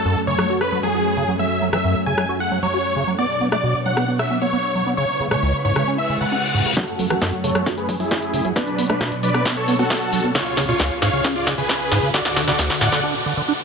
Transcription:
Already playing: analog synth pad F#2 F#3 A3 C#4, supersaw synth A4
0.05 acid bass F#2
0.27 acid bass C#3, supersaw synth C#5
0.39 acid bass F#3, cross-stick
0.50 acid bass F#4
0.61 supersaw synth B4, cross-stick
0.72 acid bass F#3
0.83 acid bass F#3, supersaw synth G#4
0.95 acid bass F#4
1.17 acid bass C#3
1.28 acid bass F#3
1.39 acid bass F#3, supersaw synth E5
1.62 acid bass F#3
1.73 acid bass E3, supersaw synth E5, cross-stick
1.84 acid bass F#2
2.06 acid bass C#3, supersaw synth G#5
2.18 acid bass F#3, cross-stick
2.29 acid bass F#4
2.40 supersaw synth F#5
2.51 acid bass F#3
2.63 acid bass F#3, supersaw synth C#5
2.74 acid bass F#4
2.96 acid bass C#3
3.07 acid bass F#3
3.19 analog synth pad B2 F#3 D4 C#5, acid bass B3, supersaw synth D5
3.41 acid bass B3
3.52 acid bass A3, supersaw synth D5, cross-stick
3.63 acid bass B2
3.86 acid bass F#3, supersaw synth F#5
3.97 acid bass B3, cross-stick
4.08 acid bass B3
4.19 supersaw synth E5, cross-stick
4.30 acid bass B3
4.42 acid bass B3, supersaw synth C#5
4.53 acid bass B3
4.75 acid bass F#3
4.87 acid bass B3
4.97 acid bass C#3, analog synth pad C#3 G#3 E4 B4, supersaw synth C#5
5.20 acid bass C#3
5.31 acid bass B2, supersaw synth C#5, cross-stick
5.42 acid bass C#2
5.65 acid bass G#2, supersaw synth C#5
5.76 acid bass C#3, cross-stick
5.87 acid bass C#4, reverse cymbal
5.98 supersaw synth E5
6.10 acid bass C#3
6.21 acid bass C#3, supersaw synth F#5
6.32 acid bass C#4
6.54 acid bass G#2
6.66 acid bass C#3
6.77 analog synth pad F#2 F#3 A3 C#4, acid bass F#3, supersaw synth F#4 A4, kick, snare, closed hi-hat, riser
6.88 closed hi-hat
6.99 acid bass F#3, open hi-hat
7.10 acid bass E3, supersaw synth F#4 A4, cross-stick, closed hi-hat
7.22 acid bass F#2, kick, snare, closed hi-hat
7.33 closed hi-hat
7.44 acid bass C#3, supersaw synth A4 C#5, open hi-hat
7.50 closed hi-hat
7.55 acid bass F#3, cross-stick, closed hi-hat
7.66 acid bass F#4, kick, snare, closed hi-hat
7.77 supersaw synth G#4 B4, closed hi-hat
7.89 acid bass F#3, kick, open hi-hat
8.00 acid bass F#3, supersaw synth E4 G#4, open hi-hat
8.11 acid bass F#4, kick, snare, closed hi-hat
8.22 closed hi-hat
8.34 acid bass C#3, open hi-hat
8.45 acid bass F#3, closed hi-hat
8.56 analog synth pad B2 D4 C#5, acid bass B3, supersaw synth D4 B4, kick, snare, closed hi-hat
8.67 closed hi-hat
8.78 acid bass B3, open hi-hat
8.89 acid bass A3, supersaw synth D4 B4, cross-stick, closed hi-hat
9.01 acid bass B2, kick, snare, closed hi-hat
9.12 closed hi-hat
9.23 acid bass F#3, supersaw synth B4 D5, open hi-hat
9.34 acid bass B3, cross-stick, closed hi-hat
9.45 acid bass B3, kick, snare, closed hi-hat
9.57 supersaw synth A4 C#5, closed hi-hat
9.68 acid bass B3, open hi-hat
9.79 acid bass B3, supersaw synth F#4 A4, open hi-hat
9.90 acid bass B3, kick, snare, closed hi-hat
10.01 closed hi-hat
10.13 acid bass F#3, open hi-hat
10.24 acid bass B3, closed hi-hat
10.35 analog synth pad C#2 C#3 F4 G#4, acid bass C#3, supersaw synth F4 C#5, kick, snare, closed hi-hat
10.46 closed hi-hat
10.57 acid bass C#3, snare, open hi-hat
10.69 acid bass B2, supersaw synth F4 C#5, closed hi-hat
10.80 acid bass C#2, kick, snare, closed hi-hat
10.91 closed hi-hat
11.02 acid bass G#2, supersaw synth C#5 F5, snare, open hi-hat
11.13 acid bass C#3, closed hi-hat
11.24 acid bass C#4, kick, snare, closed hi-hat
11.36 supersaw synth F4 D5, closed hi-hat
11.47 acid bass C#3, kick, snare, open hi-hat
11.58 acid bass C#3, supersaw synth G#4 B4, open hi-hat
11.69 acid bass C#4, kick, snare, closed hi-hat
11.80 closed hi-hat
11.92 acid bass G#2, snare, open hi-hat
12.03 acid bass C#3, closed hi-hat
12.14 analog synth pad D2 D3 F#4 A4, acid bass D3, supersaw synth F#4 D5, kick, snare, closed hi-hat
12.25 snare, closed hi-hat
12.36 acid bass D3, snare, open hi-hat
12.47 acid bass C#3, supersaw synth F#4 D5, snare, closed hi-hat
12.59 acid bass D2, kick, snare, closed hi-hat
12.70 snare, closed hi-hat
12.81 acid bass A2, supersaw synth D5 F#5, snare, open hi-hat
12.87 closed hi-hat
12.92 acid bass D3, snare, closed hi-hat
13.04 acid bass D4
13.26 acid bass D3
13.37 acid bass D3
13.48 acid bass D4

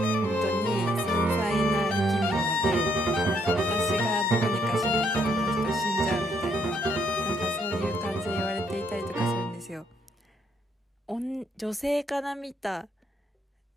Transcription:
Already playing: cello A2, viola A4
0.02 violin D#5 D#6
0.14 violin D5 D6
0.23 cello F#2, violin C5 C6
0.65 cello A#2, viola G4, violin A#4 A#5
0.87 violin D5 D6
0.97 violin D#5 D#6
1.06 cello F2, viola A#4, violin D5 D6
1.29 violin C5 C6
1.48 cello D2, viola A4, violin D5 D6
1.91 cello G2, viola G4, violin G5 G6
2.22 violin F5 F6
2.31 cello D#2, viola G4, violin A#5 A#6
2.63 cello D#2, viola G4
2.72 cello D#2, viola F4, violin D#5 D#6
2.86 cello D#2, viola G4
2.95 cello D#2, viola G4
3.06 cello D#2, viola F4
3.14 cello F2, viola A4, violin G5 G6
3.26 cello F2, viola G4
3.35 violin A5 A6
3.45 cello F2, viola A4, violin F5 F6
3.56 cello F2, viola G4, violin D#5 D#6
3.68 cello F2, viola A4
3.77 cello F2, viola A4
3.89 cello F2, viola G4
3.98 cello A#2, viola A#4, violin A#5 A#6
4.30 cello A#2, viola A#4
4.40 cello A#2, viola A4, violin D5 D6
4.52 cello A#2, viola A#4
4.62 cello A#2, viola A#4
4.72 cello A#2, viola A4
4.83 cello D2, viola A#4, violin F5 F6
4.93 cello D2, viola A4
5.03 violin G5 G6
5.14 cello D2, viola A#4, violin D#5 D#6
5.24 cello D2, viola A4, violin D5 D6
5.37 cello D2, viola A#4
5.47 cello D2, viola A#4
5.57 cello D2, viola A4
5.67 cello D#2, viola G4, violin A#5 A#6
5.98 cello D#2, viola G4
6.08 cello D#2, viola F4, violin D5 D6
6.20 cello D#2, viola G4
6.30 cello D#2, viola G4
6.43 cello D#2, viola F4
6.51 cello D#2, viola G4, violin D#5 D#6
6.64 cello D#2, viola F4
6.72 violin G5 G6
6.83 cello D#2, viola G4, violin F5 F6
6.92 cello D#2, viola F4, violin D#5 D#6
7.07 cello D#2, viola G4
7.17 cello D#2, viola G4
7.29 cello D#2, viola F4
7.37 cello F2, viola A4, violin D#5 D#6
7.58 violin F5 F6
7.70 cello F2, viola A4, violin D#5 D#6
7.81 cello F2, viola G4, violin C5 C6
7.93 cello F2, viola A4
8.03 cello F2, viola A4, violin D5 D6
8.12 cello F2, viola G4, violin D#5 D#6
8.24 cello F2, viola A4, violin F5 F6
8.35 cello F2, viola G4
8.57 cello F2, viola A4
8.68 cello F2, viola G4, violin C5 C6
8.81 cello F2, viola A4
8.90 cello F2, viola A4
9.02 cello F2, viola G4
9.12 cello A#2, viola D4, violin A#4 A#5

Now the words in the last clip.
本当に繊細な生き物で、なんか私がどうにかしないとこの人死んじゃうみたいな、なんかそういう感じで言われていたりとかするんですよ。女性から見た、